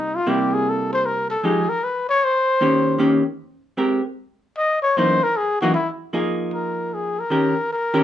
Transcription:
0.00 0.18 C3 soft
0.00 0.18 G3 soft
0.00 0.18 A#3 soft
0.00 0.17 D#4 medium
0.00 0.19 D#4 soft
0.16 0.31 F4 medium
0.27 1.35 C3 soft
0.27 1.35 G3 soft
0.27 1.36 A#3 medium
0.27 1.36 E4 soft
0.27 0.55 G4 medium
0.54 0.71 G#4 medium
0.69 0.92 A4 medium
0.93 1.08 C5 medium
1.06 1.30 A#4 medium
1.30 1.46 A4 medium
1.43 1.66 F3 soft
1.43 1.66 G#3 soft
1.43 1.67 D#4 medium
1.43 1.67 G4 soft
1.43 1.71 G#4 medium
1.70 1.86 A#4 medium
1.84 2.09 B4 medium
2.10 2.26 C#5 medium
2.25 3.01 C5 medium
2.61 2.97 D#3 medium
2.61 2.98 A#3 medium
2.61 2.99 C#4 soft
2.61 2.98 G4 medium
2.98 3.22 D#3 medium
2.98 3.22 A#3 medium
2.98 3.23 C#4 medium
2.98 3.23 G4 medium
3.77 4.00 G#3 soft
3.77 4.01 C4 soft
3.77 4.01 G4 medium
3.77 4.01 A#4 soft
4.58 4.81 D#5 medium
4.83 4.99 C#5 medium
4.97 5.19 F#2 medium
4.97 5.19 E3 medium
4.97 5.20 A#3 medium
4.97 5.20 D#4 medium
4.97 5.25 C5 medium
5.24 5.39 A#4 medium
5.37 5.61 G#4 medium
5.62 5.73 F#2 medium
5.62 5.74 E3 medium
5.62 5.74 A#3 medium
5.62 5.74 D#4 medium
5.62 5.74 F#4 medium
5.75 5.90 E4 medium
6.13 7.22 F3 soft
6.13 7.22 A#3 soft
6.13 7.23 D#4 medium
6.13 7.23 G#4 soft
6.53 6.96 A#4 medium
6.94 7.21 G#4 medium
7.20 7.71 A#4 medium
7.30 7.53 D#3 soft
7.30 7.54 C#4 soft
7.30 7.54 G4 soft
7.30 7.54 A#4 soft
7.73 8.03 A#4 medium
7.94 8.03 D#3 medium
7.94 8.03 C#4 medium
7.94 8.03 G4 medium
7.94 8.03 A#4 medium

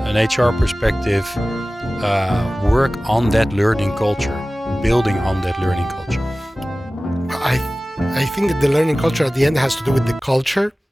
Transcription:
0.00 0.13 C2 medium
0.00 0.13 C3 medium
0.00 0.13 F3 soft
0.00 0.13 A3 soft
0.00 0.38 C4 medium
0.00 0.13 F4 soft
0.00 0.43 C5 loud
0.41 0.60 F2 medium
0.41 0.61 F2 medium
0.41 0.60 C3 medium
0.41 0.61 F3 medium
0.41 0.61 A3 medium
0.41 0.61 F4 medium
0.41 1.08 F4 medium
0.41 1.08 F5 loud
0.88 1.07 C2 medium
0.88 1.08 C2 medium
0.88 1.08 C3 medium
0.88 1.08 F3 soft
0.88 1.08 A3 soft
0.88 1.08 F4 medium
1.12 2.26 F4 medium
1.12 2.26 F5 loud
1.35 1.55 A#1 medium
1.35 1.55 A#2 medium
1.35 1.55 D3 medium
1.35 1.55 F3 medium
1.35 1.55 A#3 medium
1.35 1.56 F4 medium
1.82 2.02 F1 medium
1.82 2.02 F2 medium
1.82 2.02 D3 medium
1.82 2.02 F3 soft
1.82 2.02 A#3 soft
1.82 2.02 F4 medium
2.29 2.49 A#1 loud
2.29 2.49 A#1 medium
2.29 2.49 A#2 medium
2.29 2.49 D3 medium
2.29 2.49 F3 medium
2.29 2.49 A#3 medium
2.29 2.75 D4 medium
2.29 2.49 F4 medium
2.29 2.79 D5 loud
2.77 2.96 F1 medium
2.77 2.96 F2 medium
2.77 2.96 D3 soft
2.77 2.97 F3 soft
2.77 2.96 A#3 soft
2.77 3.10 A#3 medium
2.77 2.97 F4 medium
2.77 3.10 A#4 medium
3.01 3.23 B1 medium
3.08 3.13 A#1 medium
3.12 3.18 B1 medium
3.18 3.24 C2 medium
3.23 3.43 C#2 loud
3.23 3.44 C#2 medium
3.23 3.44 C#3 medium
3.23 3.44 F3 medium
3.23 3.44 G#3 medium
3.23 3.44 F4 medium
3.71 3.91 G#1 medium
3.71 3.91 G#2 medium
3.71 3.91 C#3 medium
3.71 3.91 F3 soft
3.71 3.91 G#3 soft
3.71 4.86 C#4 medium
3.71 3.91 F4 medium
3.71 4.93 C#5 medium
4.18 4.38 C#2 loud
4.18 4.38 C#2 medium
4.18 4.38 C#3 medium
4.18 4.38 F3 medium
4.18 4.38 G#3 medium
4.18 4.38 F4 medium
4.66 4.85 G#1 medium
4.66 4.86 G#1 medium
4.66 4.85 G#2 medium
4.66 4.85 C#3 soft
4.66 4.85 F3 soft
4.66 4.86 G#3 soft
4.66 4.86 F4 soft
4.89 5.12 A#1 medium
4.89 6.05 G4 medium
4.89 6.11 G5 loud
4.97 5.02 A1 soft
5.02 5.07 A#1 medium
5.09 5.14 B1 medium
5.09 5.33 C2 medium
5.13 5.33 C2 medium
5.13 5.33 C3 medium
5.13 5.33 F3 medium
5.13 5.33 G3 medium
5.13 5.33 F4 medium
5.61 5.80 G1 medium
5.61 5.81 G1 medium
5.61 5.81 G2 medium
5.61 5.81 C3 soft
5.61 5.81 F3 soft
5.61 5.81 G3 soft
5.61 5.81 F4 medium
6.08 6.28 C2 medium
6.08 6.28 C3 medium
6.08 6.28 E3 medium
6.08 6.28 G3 medium
6.08 6.28 E4 medium
6.08 6.53 E4 medium
6.08 6.52 E5 medium
6.55 6.75 G1 medium
6.55 6.75 G1 soft
6.55 6.76 G2 soft
6.55 6.76 C3 soft
6.55 6.76 E3 soft
6.55 6.76 G3 soft
6.55 6.89 C4 medium
6.55 6.76 E4 soft
6.55 6.89 C5 medium
6.79 7.02 D#2 medium
6.85 6.91 D2 soft
6.91 6.97 D#2 medium
6.97 7.03 E2 medium
7.03 7.23 F2 medium
7.03 7.24 F2 medium
7.03 7.23 C3 medium
7.03 7.23 F3 medium
7.03 7.23 A3 medium
7.03 7.24 F4 medium
7.28 7.95 A4 medium
7.28 7.99 A5 loud
7.50 7.70 C2 medium
7.50 7.71 C3 medium
7.50 7.71 F3 soft
7.50 7.71 A3 soft
7.50 7.71 F4 medium
7.98 8.18 F2 loud
7.98 8.19 F2 medium
7.98 8.18 C3 medium
7.98 8.19 F3 medium
7.98 8.19 A3 medium
7.98 8.18 F4 medium
7.98 8.90 A4 medium
7.98 8.90 A5 loud
8.45 8.65 C2 medium
8.45 8.65 C2 soft
8.45 8.66 C3 medium
8.45 8.65 F3 soft
8.45 8.66 A3 soft
8.45 8.66 F4 soft
8.92 9.12 A#1 medium
8.92 9.13 A#1 medium
8.92 9.13 A#2 medium
8.92 9.12 D3 medium
8.92 9.13 F3 medium
8.92 9.13 A#3 medium
8.92 9.13 F4 medium
8.92 9.38 F4 medium
8.92 9.38 F5 medium
9.40 9.60 F1 medium
9.40 9.60 F2 medium
9.40 9.60 D3 soft
9.40 9.60 F3 soft
9.40 9.60 A#3 soft
9.40 9.60 F4 medium
9.65 10.19 E4 medium
9.65 10.19 E5 loud
9.87 10.07 A#1 loud
9.87 10.07 A#1 medium
9.87 10.07 A#2 medium
9.87 10.07 D3 medium
9.87 10.07 F3 medium
9.87 10.07 A#3 medium
9.87 10.08 F4 medium

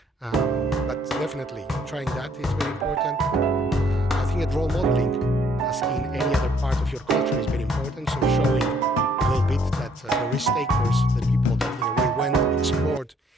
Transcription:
0.32 0.85 C2 medium
0.32 3.29 A3 medium
0.32 3.30 D4 medium
0.32 3.30 G4 medium
0.32 3.31 C5 medium
0.32 2.56 E5 medium
0.32 cajon bass medium
0.72 cajon bass medium
1.11 cajon slap medium
1.70 cajon bass medium
1.84 cajon slap soft
2.07 cajon bass medium
2.21 cajon slap soft
2.44 2.56 G1 medium
2.44 cajon bass medium
2.61 cajon slap medium
2.81 2.96 D5 soft
2.81 2.96 G5 medium
2.97 3.18 E5 medium
2.97 3.19 A5 medium
2.97 cajon slap soft
3.19 3.41 E5 soft
3.19 3.55 B5 medium
3.19 cajon bass medium
3.32 3.66 F#1 medium
3.32 4.80 G#3 medium
3.32 4.81 C#4 medium
3.32 4.81 F#4 medium
3.32 4.82 B4 medium
3.32 3.43 D#5 medium
3.32 cajon slap soft
3.42 4.85 E5 medium
3.72 4.81 F#1 medium
3.72 cajon bass medium
4.11 cajon slap medium
4.48 cajon slap soft
4.70 cajon bass medium
4.83 5.04 B1 medium
4.83 6.31 G#3 medium
4.83 6.31 C#4 medium
4.83 6.31 F#4 medium
4.83 5.58 B4 medium
4.83 5.59 D#5 medium
4.83 cajon slap soft
5.07 muted upright bass stroke soft
5.21 5.53 B1 medium
5.21 cajon slap soft
5.59 5.82 D#5 soft
5.59 5.81 A5 medium
5.59 cajon slap soft
5.82 6.18 C#5 soft
5.82 6.18 F#5 medium
5.82 cajon slap soft
5.96 6.16 D#2 medium
5.96 cajon slap soft
6.19 6.55 A4 soft
6.19 6.55 D#5 medium
6.19 cajon slap medium
6.34 6.85 C2 medium
6.34 cajon bass loud
6.34 shaker medium
6.58 shaker soft
6.71 cajon bass medium
6.71 shaker soft
6.96 shaker soft
7.09 7.38 A3 medium
7.09 7.38 D4 medium
7.09 7.38 G4 medium
7.09 7.38 C5 medium
7.09 7.39 E5 medium
7.09 cajon slap loud
7.09 shaker medium
7.32 muted upright bass stroke soft
7.32 high conga medium
7.32 shaker soft
7.47 7.79 C2 medium
7.47 low conga medium
7.47 shaker soft
7.70 cajon bass medium
7.70 shaker soft
7.84 cajon slap soft
7.84 high conga soft
7.84 shaker medium
8.07 cajon bass medium
8.07 shaker soft
8.21 8.54 B1 medium
8.21 9.28 A3 medium
8.21 9.28 D4 medium
8.21 9.29 G4 medium
8.21 9.29 C5 medium
8.21 8.60 G5 medium
8.21 cajon slap soft
8.21 shaker soft
8.44 cajon bass medium
8.44 high conga medium
8.44 shaker soft
8.61 cajon slap medium
8.61 shaker medium
8.82 8.96 E5 soft
8.82 8.96 B5 medium
8.82 shaker soft
8.96 9.19 A5 medium
8.96 9.18 D6 medium
8.96 cajon slap soft
8.96 high conga soft
8.96 low conga medium
8.96 shaker soft
9.18 9.33 G1 medium
9.18 9.55 G5 soft
9.18 9.55 C6 medium
9.18 cajon bass medium
9.18 shaker soft
9.34 9.66 F#1 medium
9.34 cajon slap medium
9.34 shaker medium
9.58 shaker soft
9.72 cajon bass medium
9.72 shaker soft
9.96 shaker soft
10.09 10.45 D#5 medium
10.09 10.45 G#5 medium
10.09 cajon slap loud
10.09 shaker medium
10.32 high conga medium
10.32 shaker soft
10.46 10.69 F#5 medium
10.46 10.68 B5 medium
10.46 cajon slap soft
10.46 low conga medium
10.46 shaker soft
10.69 10.82 G#1 medium
10.69 11.05 G#5 medium
10.69 11.05 C#6 medium
10.69 cajon bass medium
10.69 shaker soft
10.85 11.16 B1 medium
10.85 cajon slap soft
10.85 high conga soft
10.85 shaker medium
11.09 shaker soft
11.22 11.54 B1 medium
11.22 cajon slap soft
11.22 shaker soft
11.45 high conga medium
11.45 shaker soft
11.61 cajon slap loud
11.61 shaker medium
11.82 11.96 G#5 soft
11.82 11.96 C#6 medium
11.82 shaker soft
11.97 12.19 D#5 medium
11.97 12.19 A5 medium
11.97 cajon bass medium
11.97 high conga soft
11.97 low conga medium
11.97 shaker soft
12.19 12.55 C#5 soft
12.19 12.55 F#5 medium
12.19 shaker soft
12.33 12.86 E2 medium
12.33 12.97 G#3 medium
12.33 12.97 C#4 medium
12.33 12.97 F#4 medium
12.33 12.97 B4 medium
12.33 12.97 D#5 medium
12.33 cajon bass loud
12.33 shaker medium
12.58 shaker soft
12.71 cajon bass medium
12.71 shaker soft

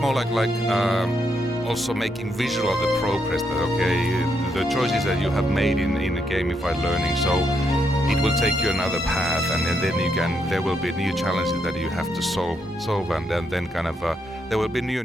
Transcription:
0.00 2.39 A#1 medium
0.00 2.39 A#2 medium
0.00 0.24 A#3 medium
0.00 0.24 D#4 medium
0.00 0.24 A#4 medium
0.00 0.23 A#5 medium
0.22 0.98 A3 medium
0.22 0.98 F4 medium
0.22 0.60 F4 medium
0.22 0.97 F5 loud
0.61 2.39 F4 medium
0.98 1.70 C4 medium
0.98 2.07 D#4 medium
0.98 2.07 D#5 medium
1.72 2.07 C4 medium
2.06 2.43 A3 medium
2.43 4.51 A#1 medium
2.43 4.51 A#2 medium
2.43 2.79 A#3 medium
2.43 3.82 D#4 medium
2.43 3.10 C5 medium
2.43 3.10 C6 loud
2.80 3.15 C4 medium
3.12 3.83 C#4 medium
3.12 4.54 A#4 medium
3.12 4.54 A#5 loud
3.84 4.53 C#4 medium
4.18 4.54 C4 medium
4.54 6.60 C#2 medium
4.54 6.61 C#3 medium
4.54 5.24 A#3 medium
4.54 4.89 C#4 medium
4.54 5.25 F4 medium
4.54 5.23 F5 loud
4.90 5.25 D#4 medium
5.25 5.59 A#3 medium
5.25 6.30 C#4 medium
5.25 5.91 F4 medium
5.25 6.29 C#5 loud
5.60 5.94 G#3 medium
5.92 6.63 A#3 medium
5.92 6.62 F4 medium
6.62 8.78 C#2 medium
6.62 8.78 C#3 medium
6.62 11.05 A#3 medium
6.62 8.79 C#4 medium
6.62 7.68 F4 loud
6.62 7.67 F5 loud
7.71 8.10 A#4 medium
7.71 8.10 A#5 loud
8.09 8.82 F5 loud
8.09 8.82 F6 loud
8.79 11.04 E1 medium
8.79 11.05 E2 medium
8.79 13.34 C4 medium
8.79 9.89 E5 medium
8.79 9.92 E6 loud
9.92 10.29 C5 medium
9.92 10.28 C6 loud
10.29 11.09 G4 medium
10.29 11.09 G5 medium
11.08 12.55 F1 medium
11.08 12.55 F2 medium
11.08 12.54 G#3 medium
11.08 11.83 C5 medium
11.08 11.83 C6 medium
11.84 12.59 A#4 medium
11.84 12.59 A#5 medium
12.58 13.37 G#1 soft
12.58 13.36 G#2 medium
12.58 14.08 F3 medium
12.58 13.39 G#4 medium
12.58 13.37 G#5 medium
13.38 14.92 C2 soft
13.38 14.92 C3 medium
13.38 14.08 C4 soft
13.38 14.92 G4 medium
13.38 14.92 G5 medium
14.20 14.57 G3 medium
14.59 14.92 F3 medium

